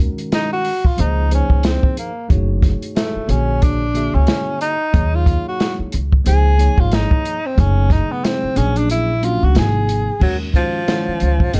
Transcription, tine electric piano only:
0.00 0.69 D#3 medium
0.00 0.70 G#3 medium
0.00 0.70 C#4 medium
0.00 0.71 F#4 medium
0.00 0.71 A#4 medium
0.97 1.25 F3 medium
0.97 1.25 A#3 medium
0.97 1.26 D#4 medium
0.97 1.26 G#4 medium
0.97 1.27 C5 medium
1.29 2.10 F3 medium
1.29 2.10 A#3 medium
1.29 2.10 D#4 medium
1.29 2.11 G#4 medium
1.29 2.11 C5 medium
2.29 3.28 A3 medium
2.29 3.29 D#4 medium
2.29 3.27 F#4 medium
2.29 3.28 G#4 medium
2.29 3.29 C#5 medium
3.27 3.84 D3 medium
3.27 3.83 A#3 medium
3.27 3.84 F#4 medium
3.27 3.84 G#4 medium
3.27 3.85 C#5 medium
3.94 4.74 D3 medium
3.94 4.74 A#3 medium
3.94 4.74 F#4 medium
3.94 4.75 G#4 medium
3.94 4.75 E5 medium
4.93 5.97 F#3 medium
4.93 5.98 A#3 medium
4.93 5.98 D#4 medium
4.93 5.99 G#4 medium
4.93 5.99 C#5 medium
6.24 6.53 F3 medium
6.24 6.53 A#3 medium
6.24 6.54 D#4 medium
6.24 6.54 G#4 medium
6.24 6.54 C5 medium
6.57 7.37 F3 medium
6.57 7.38 A#3 medium
6.57 7.38 D#4 medium
6.57 7.39 G#4 medium
6.57 7.39 C#5 medium
7.56 8.56 C#3 medium
7.56 8.54 F#3 medium
7.56 8.56 A3 medium
7.56 8.57 D#4 medium
7.56 8.56 G#4 medium
8.55 9.11 F#3 medium
8.55 9.11 A#3 medium
8.55 9.11 C#4 medium
8.55 9.12 D4 medium
8.55 9.12 G#4 medium
9.21 9.55 F#3 medium
9.21 9.54 A#3 medium
9.21 9.56 C#4 medium
9.21 9.56 D4 medium
9.21 9.55 F#4 medium
9.54 10.10 C3 medium
9.54 10.10 F3 medium
9.54 10.11 A#3 medium
9.54 10.11 D#4 medium
9.54 9.64 F#4 medium
9.63 10.14 G#4 medium
10.19 10.48 D#3 medium
10.19 10.48 G#3 medium
10.19 10.48 C#4 medium
10.19 10.49 F#4 medium
10.19 10.49 A#4 medium
10.53 10.81 D#3 medium
10.53 10.81 G#3 medium
10.53 10.82 C#4 medium
10.53 10.82 F#4 medium
10.53 10.82 C5 medium
10.87 11.53 D#3 medium
10.87 11.54 G#3 medium
10.87 11.54 C#4 medium
10.87 11.54 C#5 medium
10.87 11.54 F#5 medium
11.52 11.60 C3 medium
11.52 11.60 F3 medium
11.52 11.60 A#3 medium
11.52 11.60 D#4 medium
11.52 11.60 G#4 medium

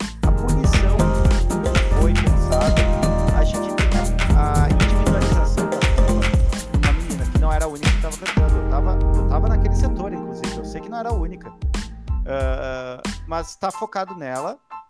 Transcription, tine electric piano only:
0.23 0.60 D#4 medium
0.23 0.60 G4 medium
0.23 0.60 G#4 medium
0.23 0.60 A#4 medium
0.64 0.97 D#4 medium
0.64 0.97 G4 medium
0.64 0.97 G#4 medium
0.64 0.97 D5 loud
0.99 1.23 D#4 medium
0.99 1.23 G4 medium
0.99 1.23 G#4 medium
0.99 1.23 A#4 loud
1.25 1.36 D#4 medium
1.25 1.36 G4 medium
1.25 1.36 G#4 medium
1.25 1.36 A#4 loud
1.50 1.87 D#4 medium
1.50 1.87 G4 medium
1.50 1.87 G#4 medium
1.50 1.87 A#4 medium
1.91 1.99 D#4 medium
1.91 1.99 G4 medium
1.91 1.99 G#4 medium
1.91 1.99 D5 loud
2.27 2.64 D#4 medium
2.27 2.64 F4 medium
2.27 2.64 G4 medium
2.27 2.64 D5 medium
2.67 3.01 D#4 loud
2.67 3.01 F4 medium
2.67 3.01 G4 medium
2.67 3.01 F5 loud
3.03 3.26 D#4 medium
3.03 3.26 F4 medium
3.03 3.26 G4 medium
3.03 3.26 D5 loud
3.28 3.40 D#4 medium
3.28 3.40 F4 medium
3.28 3.40 G4 medium
3.28 3.40 D5 loud
3.54 3.91 D#4 medium
3.54 3.91 F4 medium
3.54 3.91 G4 medium
3.54 3.91 D5 loud
3.94 4.02 D#4 medium
3.94 4.02 F4 medium
3.94 4.02 G4 medium
3.94 4.02 F5 loud
4.30 4.67 D#4 medium
4.30 4.67 G4 medium
4.30 4.67 G#4 medium
4.30 4.67 A#4 medium
4.71 5.04 D#4 loud
4.71 5.04 G4 medium
4.71 5.04 G#4 medium
4.71 5.04 D5 loud
5.06 5.29 D#4 medium
5.06 5.29 G4 medium
5.06 5.29 G#4 medium
5.06 5.29 A#4 loud
5.32 5.43 D#4 medium
5.32 5.43 G4 medium
5.32 5.43 G#4 medium
5.32 5.43 A#4 loud
5.57 5.94 D#4 medium
5.57 5.94 G4 medium
5.57 5.94 G#4 medium
5.57 5.94 A#4 loud
5.98 6.06 D#4 medium
5.98 6.06 G4 medium
5.98 6.05 G#4 medium
5.98 6.06 D5 loud
8.37 11.34 D#4 medium
8.37 11.34 G4 medium
8.37 11.34 G#4 medium
8.37 11.34 A#4 loud

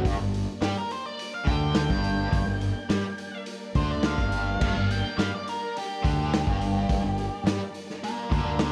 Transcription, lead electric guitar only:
0.64 0.77 G4 medium
0.78 0.91 A#4 medium
0.92 1.06 C5 medium
1.06 1.33 D5 medium
1.34 1.48 F5 medium
1.48 1.75 G5 medium
1.76 3.43 G5 medium
3.76 3.91 C5 medium
3.91 4.04 D5 medium
4.05 4.88 F5 loud
4.91 5.18 G5 medium
5.19 5.32 F5 medium
5.35 5.47 D5 medium
5.49 5.76 A#4 medium
5.78 7.44 G4 medium
8.04 8.31 F4 medium
8.04 8.31 D5 medium
8.32 8.58 F4 medium
8.32 8.60 D5 medium
8.61 8.72 F4 medium
8.61 8.72 D5 medium

